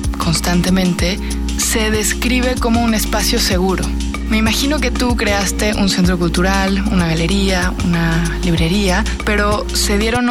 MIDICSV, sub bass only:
0, 0, Header, 1, 2, 480
1, 0, Start_track
1, 0, Tempo, 631579
1, 750, Time_signature, 4, 2, 24, 8
1, 7728, End_track
2, 0, Start_track
2, 0, Title_t, "Sub bass"
2, 0, Program_c, 0, 38
2, 32, Note_on_c, 0, 34, 83
2, 471, Note_off_c, 0, 34, 0
2, 512, Note_on_c, 0, 29, 82
2, 614, Note_off_c, 0, 29, 0
2, 753, Note_on_c, 0, 34, 97
2, 1192, Note_off_c, 0, 34, 0
2, 1232, Note_on_c, 0, 34, 81
2, 1911, Note_off_c, 0, 34, 0
2, 1953, Note_on_c, 0, 32, 106
2, 2631, Note_off_c, 0, 32, 0
2, 2674, Note_on_c, 0, 34, 104
2, 3112, Note_off_c, 0, 34, 0
2, 3150, Note_on_c, 0, 34, 85
2, 3830, Note_off_c, 0, 34, 0
2, 3873, Note_on_c, 0, 34, 86
2, 4312, Note_off_c, 0, 34, 0
2, 4352, Note_on_c, 0, 29, 84
2, 4454, Note_off_c, 0, 29, 0
2, 4592, Note_on_c, 0, 34, 98
2, 5031, Note_off_c, 0, 34, 0
2, 5073, Note_on_c, 0, 34, 88
2, 5752, Note_off_c, 0, 34, 0
2, 5793, Note_on_c, 0, 32, 96
2, 6472, Note_off_c, 0, 32, 0
2, 6512, Note_on_c, 0, 34, 105
2, 6951, Note_off_c, 0, 34, 0
2, 6992, Note_on_c, 0, 34, 90
2, 7671, Note_off_c, 0, 34, 0
2, 7728, End_track
0, 0, End_of_file